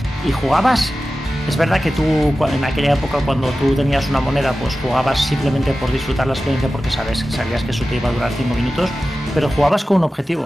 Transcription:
<<
  \new Staff \with { instrumentName = "Distorted electric guitar" } { \clef bass \time 4/4 \key d \minor \tempo 4 = 124 <g, d g>8 <a, e a>4 <d, a, d>4 <d a d'>8 <d, a,>8 <c g c'>8 | <d, a, d>8 <d, a,>8 <f, c f>8 <d, a,>8 <d, a, d>8 <d, a,>8 <f, c f>8 <d, a,>8 | <g, d g>8 <a, e a>4 <d, a, d>4 <d a d'>8 <d, a,>8 <c g c'>8 | <d, a, d>8 <d, a,>8 <f, c f>8 <d, a,>8 <d, a, d>8 <d, a,>8 <f, c f>8 <d, a,>8 |
<g, d g>8 <a, e a>4 <d, a, d>4 <d a d'>8 <d, a,>8 <c g c'>8 | }
  \new Staff \with { instrumentName = "Fingered electric bass" } { \clef bass \time 4/4 \key d \minor g,,8 a,,4 d,,4 d,8 d,,8 c,8 | d,,8 d,,8 f,,8 d,,8 d,,8 d,,8 f,,8 d,,8 | g,,8 a,,4 d,,4 d,8 d,,8 c,8 | d,,8 d,,8 f,,8 d,,8 d,,8 d,,8 f,,8 d,,8 |
g,,8 a,,4 d,,4 d,8 d,,8 c,8 | }
  \new DrumStaff \with { instrumentName = "Drums" } \drummode { \time 4/4 <cymc bd>8 bd8 <cymc sn>8 bd8 cymc8 bd8 <cymc sn>8 bd8 | <cymc bd>8 bd8 <cymc sn>8 bd8 <cymc bd>8 bd8 <cymc sn>8 bd8 | <cymc bd>8 bd8 <cymc sn>8 bd8 cymc8 bd8 <cymc sn>8 bd8 | <cymc bd>8 bd8 <cymc sn>8 bd8 <cymc bd>8 bd8 <cymc sn>8 bd8 |
<cymc bd>8 bd8 <cymc sn>8 bd8 cymc8 bd8 <cymc sn>8 bd8 | }
>>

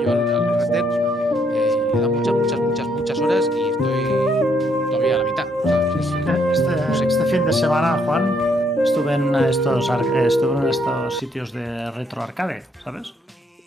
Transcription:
<<
  \new Staff \with { instrumentName = "Soft synth lead" } { \time 3/4 \key bes \major \tempo 4 = 96 d''4 d''4 c''4 | bes'2 bes'4 | c''8. ees''16 c''4 c''4 | d''8. d''16 c''4 c''4 |
d''4 d''4 c''4 | bes'2 bes'4 | }
  \new Staff \with { instrumentName = "Felt piano" } { \clef bass \time 3/4 \key bes \major bes,8 f8 bes4 d'4 | bes,8 g8 bes4 d'4 | c8 g8 ees'4 g'4 | f,8 d8 f,8 c8 a4 |
bes,8 f8 bes4 d'4 | c8 g8 e'4 g'4 | }
>>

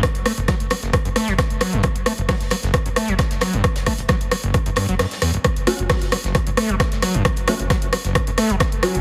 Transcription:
<<
  \new Staff \with { instrumentName = "Synth stab" } { \time 4/4 \key fis \minor \tempo 4 = 133 r1 | r1 | r1 | r8 <fis cis' fis'>8 r2. |
r8 <fis cis' fis'>8 r2 r8 <fis cis' fis'>8 | }
  \new Staff \with { instrumentName = "Acid bass" } { \clef bass \time 4/4 \key fis \minor fis,16 r16 a16 fis,,16 fis16 r16 fis16 fis,,16 fis,16 fis,16 a16 fis16 r8 fis16 fis,16 | fis,16 r16 a16 fis,,16 fis16 r16 fis16 fis,,16 fis,16 fis,16 a16 fis16 r8 fis16 fis,16 | fis,16 r16 a16 fis,,16 fis16 r16 fis16 fis,,16 fis,16 fis,16 g,16 fis16 fis,16 r16 e,16 fis,,16 | fis,16 r16 a16 fis,,16 fis16 r16 fis16 fis,,16 fis,16 fis,16 a16 fis16 r8 fis16 fis,16 |
fis,16 r16 a16 fis,,16 fis16 r16 fis16 fis,,16 fis,16 fis,16 a16 fis16 r8 fis16 fis,16 | }
  \new Staff \with { instrumentName = "Sub bass" } { \clef bass \time 4/4 \key fis \minor r16 fis,,16 r16 fis,,16 r16 fis,,16 r16 fis,,16 r16 fis,,16 r16 fis,,16 r16 fis,,16 r16 fis,,16 | r16 fis,,16 r16 fis,,16 r16 fis,,16 r16 fis,,16 r16 fis,,16 r16 fis,,16 r16 fis,,16 r16 fis,,16 | r16 fis,,16 r16 fis,,16 r16 fis,,16 r16 fis,,16 r16 fis,,16 r16 fis,,16 r4 | r16 fis,,16 r16 fis,,16 r16 fis,,16 r16 fis,,16 r16 fis,,16 r16 fis,,16 r16 fis,,16 r16 fis,,16 |
r16 fis,,16 r16 fis,,16 r16 fis,,16 r16 fis,,16 r16 fis,,16 r16 fis,,16 r16 fis,,16 r16 fis,,16 | }
  \new DrumStaff \with { instrumentName = "Drums" } \drummode { \time 4/4 <hh bd ss>16 hh16 <hh hho ss>16 hh16 <hh bd ss sn>16 hh16 <hh hho ss>16 <hh sn>16 <hh bd ss>16 hh16 <hh hho ss sn>16 hh16 <hh bd ss sn>16 hh16 <hh hho ss>16 hh16 | <hh bd ss>16 hh16 <hh hho ss>16 hh16 <hh hho bd ss sn>16 <hh sn>16 <hh hho ss>16 <hh sn>16 <hh bd ss>16 hh16 <hh hho ss>16 hh16 <hh bd ss sn>16 <hh sn>16 <hh hho ss sn>16 hh16 | <hh bd ss>16 <hh sn>16 <hho bd ss>16 hh16 <hh bd ss sn>16 hh16 <hho ss>16 hh16 <hh bd ss>16 hh16 <hh hho ss sn>16 hh16 <hh hho ss sn>16 <hh hho sn>16 <hh hho ss>16 hh16 | <hh bd ss>16 hh16 <hh hho ss>16 hh16 <hh hho bd ss sn>16 <hh sn>16 <hh hho ss>16 <hh sn>16 <hh bd ss>16 hh16 <hh hho ss>16 hh16 <hh bd ss sn>16 <hh sn>16 <hh hho ss>16 hh16 |
<hh bd ss>16 hh16 <hh hho ss>16 hh16 <hh bd ss sn>16 hh16 <hh hho ss>16 <hh sn>16 <hh bd ss>16 hh16 <hh hho ss sn>16 hh16 <hh bd ss sn>16 hh16 <hh hho ss>16 hh16 | }
>>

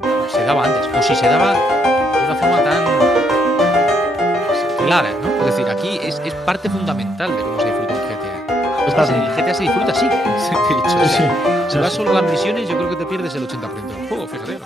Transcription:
\new Staff \with { instrumentName = "Grand piano" } { \time 3/4 \key c \minor \tempo 4 = 99 << { <ees' c''>8 <f' d''>16 <aes' f''>16 <g' ees''>8 <aes' f''>16 <bes' g''>16 <gis' f''>16 <b' g''>16 <c'' gis''>16 <gis' f''>16 | <c'' g''>8 <bes' g''>8 <aes' f''>16 <f' d''>16 <g' ees''>16 <ees' c''>16 <f' d''>16 <d' bes'>16 <ees' c''>8 | <f' d''>16 <aes' f''>16 <g' ees''>8 <aes' f''>16 <g' ees''>16 <f' d''>8 <ees' c''>8. <c' aes'>16 | <d' b'>2~ <d' b'>8 r8 |
<ees' c''>8 <f' d''>8 <g' ees''>4 <aes' f''>16 <c'' aes''>16 <b' g''>16 <aes' f''>16 | <g' e''>8 <aes' f''>8 <bes' g''>16 <g' e''>16 <aes' f''>16 <bes' g''>16 <c'' aes''>8 <ees'' c'''>8 | <c'' aes''>16 <bes' g''>16 <aes' f''>16 <ees' c''>16 <f' d''>4 <d' b'>4 | <ees' c''>2 r4 | } \\ { c'16 ees'16 g'16 c'16 c'16 ees'16 g'16 c'16 b16 f'16 gis'16 d'16 | c'16 ees'16 g'16 c'16 c'16 ees'16 r16 c'16 c'16 ees'16 g'16 c'16 | f16 d'16 aes'16 d'16 f16 aes'16 d'16 aes'16 f16 d'16 aes'16 d'16 | <g g'>4 d4 g,4 |
c'16 g'16 ees'16 g'16 c'16 ees'16 g'16 ees'16 b16 g'16 d'16 g'16 | bes16 g'16 c'16 g'16 bes16 c'16 g'16 c'16 aes16 f'16 aes'16 c'16 | f16 f'16 r16 c'16 f16 f'16 aes'16 d'16 g16 f'16 g'16 d'16 | c'16 ees'16 g'16 c'16 c'16 ees'16 g'16 c'16 c'16 ees'16 g'16 c'16 | } >> }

